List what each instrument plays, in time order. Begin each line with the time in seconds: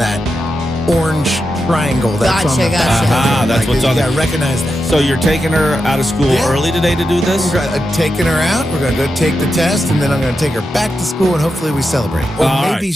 Already playing: picked electric bass G#1, distorted electric guitar G#2
0.25 picked electric bass E1, distorted electric guitar E2, kick, closed hi-hat, tambourine
0.59 closed hi-hat
0.75 tambourine
0.91 picked electric bass F1, distorted electric guitar F2, kick, closed hi-hat
1.25 picked electric bass F1, distorted electric guitar F2, snare, closed hi-hat, tambourine
1.58 closed hi-hat
1.76 tambourine
1.91 picked electric bass G#1, distorted electric guitar G#2, kick, closed hi-hat
2.08 tambourine
2.24 picked electric bass E1, distorted electric guitar E2, kick, closed hi-hat, tambourine
2.41 tambourine
2.58 closed hi-hat
2.73 tambourine
2.91 picked electric bass F1, distorted electric guitar F2, kick, closed hi-hat
3.23 snare, closed hi-hat, tambourine
3.57 picked electric bass G#1, distorted electric guitar G#2, kick, closed hi-hat
3.73 tambourine
3.90 closed hi-hat
4.23 picked electric bass E1, distorted electric guitar E2, kick, closed hi-hat, tambourine
4.40 tambourine
4.56 closed hi-hat
4.73 tambourine
4.89 picked electric bass F1, distorted electric guitar F2, kick, closed hi-hat
5.23 snare, closed hi-hat, tambourine
5.56 picked electric bass G#1, distorted electric guitar G#2, kick, closed hi-hat
5.73 tambourine
5.89 closed hi-hat
6.22 picked electric bass E1, distorted electric guitar E2, kick, closed hi-hat, tambourine
6.39 tambourine
6.56 closed hi-hat
6.72 tambourine
6.88 picked electric bass F1, distorted electric guitar F2, kick, closed hi-hat
7.22 snare, closed hi-hat, tambourine
7.55 picked electric bass G#1, distorted electric guitar G#2, kick, closed hi-hat
7.71 tambourine
7.89 closed hi-hat
8.21 picked electric bass E1, distorted electric guitar E2, kick, closed hi-hat, tambourine
8.55 closed hi-hat
8.72 tambourine
8.88 picked electric bass F1, distorted electric guitar F2, kick, closed hi-hat
9.21 picked electric bass F1, distorted electric guitar F2, snare, tambourine
9.40 snare
9.55 high tom
9.72 mid tom, tambourine
9.88 picked electric bass G#1, distorted electric guitar G#2, mid tom
10.05 floor tom, tambourine
10.21 picked electric bass E1, distorted electric guitar E2 B2 E3, kick, closed hi-hat
10.55 distorted electric guitar B2 E3, closed hi-hat
10.73 picked electric bass B1
10.90 closed hi-hat
11.21 picked electric bass D2, distorted electric guitar E2 B2 E3, snare, closed hi-hat
11.55 distorted electric guitar E2 B2 E3, closed hi-hat
11.73 picked electric bass E2
11.88 distorted electric guitar B2 E3, closed hi-hat
12.21 picked electric bass A1, distorted electric guitar A2 E3 A3, kick, closed hi-hat
12.54 distorted electric guitar E3 A3, closed hi-hat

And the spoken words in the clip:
that orange triangle that's on Gotcha, the back. gotcha. of them. Aha, that's Like, what's you on got to it. recognize that. So you're taking her out of school Yeah. early today to do this? We're gonna, uh, taking her out. We're going to go take the test, and then I'm going to take her back to school, and hopefully we celebrate. Or All maybe right.